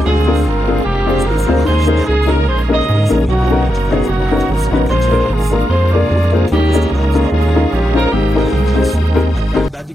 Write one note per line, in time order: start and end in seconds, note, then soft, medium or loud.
0.04 0.48 D2 loud
0.04 0.64 D3 medium
0.04 1.63 G#3 medium
0.04 1.64 C4 medium
0.04 0.82 C4 medium
0.04 0.10 C#4 soft
0.04 1.63 F4 medium
0.04 0.82 F4 medium
0.04 0.43 G#4 loud
0.04 1.63 A#4 medium
0.09 1.66 D4 medium
0.27 0.38 C4 medium
0.27 0.38 D4 medium
0.27 0.39 F4 medium
0.27 0.39 G#4 medium
0.27 0.39 A#4 medium
0.46 0.80 G1 medium
0.46 0.68 A#4 loud
0.67 0.79 C4 medium
0.67 0.78 D4 medium
0.67 0.79 F4 medium
0.67 0.86 G#4 loud
0.67 0.79 G#4 medium
0.67 0.79 A#4 medium
0.85 1.29 F1 medium
0.85 1.62 A#3 medium
0.85 1.62 C4 medium
0.85 1.26 G4 medium
1.06 1.18 C4 medium
1.06 1.19 D4 medium
1.06 1.18 F4 medium
1.06 1.19 G#4 medium
1.06 1.19 C5 medium
1.24 1.46 G#1 loud
1.24 1.48 A#4 loud
1.48 1.64 D2 loud
1.48 1.59 C4 medium
1.48 1.59 D4 medium
1.48 1.59 F4 medium
1.48 1.60 G#4 medium
1.48 1.66 A#4 loud
1.48 1.60 C5 medium
1.64 2.02 D#2 loud
1.64 2.24 D#3 medium
1.64 3.25 G#3 medium
1.64 3.25 A#3 medium
1.64 3.25 C#4 medium
1.64 3.25 D#4 medium
1.64 2.04 G#4 medium
1.64 3.25 A#4 medium
1.64 2.04 C5 loud
1.87 1.99 A#3 medium
1.87 1.99 C#4 medium
1.87 1.99 D#4 medium
1.87 1.99 G#4 medium
1.87 1.99 A#4 medium
2.05 2.49 C#2 loud
2.05 2.28 G#4 medium
2.26 2.38 A#3 medium
2.26 2.39 C#4 medium
2.26 2.39 D#4 medium
2.26 2.39 G#4 medium
2.26 2.39 A#4 medium
2.30 2.48 A#4 medium
2.48 2.82 A#1 medium
2.48 2.71 G#4 medium
2.48 2.58 C5 medium
2.69 2.80 A#3 medium
2.69 2.80 C#4 medium
2.69 2.80 D#4 medium
2.69 2.80 G#4 medium
2.69 3.12 G#4 medium
2.69 2.81 A#4 medium
2.69 3.12 A#4 medium
2.69 3.08 D#5 loud
2.89 3.08 G#2 loud
3.09 3.26 A#1 loud
3.09 3.20 A#3 medium
3.09 3.21 C#4 medium
3.09 3.21 D#4 medium
3.09 3.21 G#4 medium
3.09 3.21 A#4 medium
3.28 3.71 B1 medium
3.28 3.87 B2 medium
3.28 4.87 B2 medium
3.28 4.87 F#3 medium
3.28 4.05 A#3 medium
3.28 4.87 C#4 medium
3.28 4.05 D#4 medium
3.28 4.88 D#4 medium
3.28 3.66 F#4 medium
3.28 4.87 A#4 medium
3.50 3.61 B3 medium
3.50 3.61 C#4 medium
3.50 3.62 D#4 medium
3.50 3.62 F#4 medium
3.50 3.62 A#4 medium
3.68 4.03 F#1 medium
3.68 3.91 A#4 medium
3.91 4.02 B3 medium
3.91 4.02 C#4 medium
3.91 4.02 D#4 medium
3.91 4.02 F#4 medium
3.91 4.07 G#4 medium
3.91 4.03 C#5 medium
4.08 4.43 F#1 medium
4.08 4.85 A#3 medium
4.08 4.85 D#4 medium
4.08 4.49 F#4 medium
4.31 4.42 B3 medium
4.31 4.42 C#4 medium
4.31 4.42 D#4 medium
4.31 4.42 F#4 medium
4.31 4.43 A#4 medium
4.48 4.68 G#1 loud
4.48 4.70 A#4 loud
4.71 4.87 A1 loud
4.71 4.82 B3 medium
4.71 4.83 C#4 medium
4.71 4.83 D#4 medium
4.71 4.83 F#4 medium
4.71 4.88 A#4 medium
4.71 4.83 B4 medium
4.89 5.24 A#1 loud
4.89 5.49 A#2 medium
4.89 6.48 G#3 medium
4.89 6.48 A#3 medium
4.89 6.48 D4 medium
4.89 5.67 F4 medium
4.89 6.48 F4 medium
4.89 5.29 G#4 medium
4.89 6.48 A#4 medium
4.89 5.30 C5 loud
5.11 5.22 A#3 medium
5.11 5.23 D4 medium
5.11 5.23 F4 medium
5.11 5.23 G#4 medium
5.11 5.23 A#4 medium
5.30 5.64 G#1 loud
5.30 5.53 G#4 medium
5.51 5.63 A#3 medium
5.51 5.63 D4 medium
5.51 5.63 F4 medium
5.51 5.63 G#4 medium
5.51 5.70 A#4 medium
5.51 5.63 A#4 medium
5.70 6.04 F2 medium
5.70 5.90 F4 medium
5.70 5.91 G#4 medium
5.70 5.91 C5 medium
5.91 6.04 A#3 medium
5.91 6.04 D4 medium
5.91 6.46 F4 medium
5.91 6.05 F4 medium
5.91 6.47 G#4 medium
5.91 6.04 G#4 medium
5.91 6.05 A#4 medium
5.91 6.32 D5 loud
6.11 6.45 F2 medium
6.32 6.43 A#3 medium
6.32 6.44 D4 medium
6.32 6.44 F4 medium
6.32 6.44 G#4 medium
6.32 6.44 C5 medium
6.51 6.86 D#2 medium
6.51 7.11 D#3 medium
6.51 7.30 G#3 medium
6.51 7.28 A#3 medium
6.51 7.31 A#3 medium
6.51 7.13 C#4 medium
6.51 7.31 C#4 medium
6.51 7.30 D#4 medium
6.51 6.88 G4 medium
6.51 7.30 A#4 medium
6.74 6.85 A#3 medium
6.74 6.84 C#4 medium
6.74 6.85 D#4 medium
6.74 6.85 G#4 medium
6.74 6.85 A#4 medium
6.91 7.26 C#2 loud
6.91 7.12 A#4 medium
7.13 7.24 A#3 medium
7.13 7.90 C#4 medium
7.13 7.25 C#4 medium
7.13 7.25 D#4 medium
7.13 7.90 F4 medium
7.13 7.72 G#4 loud
7.13 7.25 G#4 medium
7.13 7.25 A#4 medium
7.32 7.66 D#2 loud
7.32 7.91 D#3 medium
7.32 8.10 G#3 medium
7.32 8.12 C#4 medium
7.32 8.10 D#4 medium
7.32 8.12 F4 medium
7.32 8.11 A#4 medium
7.54 7.65 C#4 medium
7.54 7.65 D#4 medium
7.54 7.66 F4 medium
7.54 7.66 G#4 medium
7.54 7.66 A#4 medium
7.72 8.07 A#1 medium
7.72 7.94 G4 medium
7.94 8.05 C#4 medium
7.94 8.05 D#4 medium
7.94 8.05 F4 medium
7.94 8.05 G#4 medium
7.94 8.04 A#4 medium
7.94 8.06 C5 medium
8.06 8.13 A#4 medium
8.11 8.47 G#1 medium
8.11 8.71 G#2 medium
8.11 9.68 G#3 medium
8.11 8.89 A#3 medium
8.11 9.68 C4 medium
8.11 8.34 C4 medium
8.11 9.68 D#4 medium
8.11 8.33 G4 medium
8.11 9.68 A#4 medium
8.11 9.68 G5 medium
8.35 8.46 C4 medium
8.35 9.12 C4 medium
8.35 9.11 D#4 medium
8.35 8.46 D#4 medium
8.35 8.46 G4 medium
8.35 9.16 G#4 medium
8.35 8.46 G#4 medium
8.35 8.46 A#4 medium
8.53 8.87 C2 loud
8.74 8.85 C4 medium
8.74 8.86 D#4 medium
8.74 8.86 G4 medium
8.74 8.86 G#4 medium
8.74 8.86 C5 medium
8.93 9.35 D#2 medium
9.14 9.26 C4 medium
9.14 9.26 D#4 medium
9.14 9.26 G4 medium
9.14 9.26 G#4 medium
9.14 9.26 A#4 loud
9.34 9.52 G#1 loud
9.34 9.55 D#5 medium
9.54 9.68 G1 loud
9.54 9.66 C4 medium
9.54 9.66 D#4 medium
9.54 9.66 G4 medium
9.54 9.66 G#4 medium
9.54 9.67 A#4 loud
9.54 9.68 C5 medium